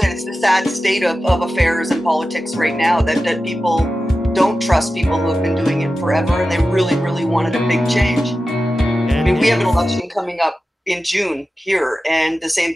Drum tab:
HH |x-x-x-x-x-x-x-x-|x-x-x-x-x-x-x-x-|x-x-x-x-x-x-x-x-|x-x-x-x-x-x-x-x-|
SD |----o-------o---|-o--o-------o---|----o-------o---|----o-------o---|
BD |o-------o-o-----|---o----o-oo--o-|o-------o-o-----|---o----o-oo--o-|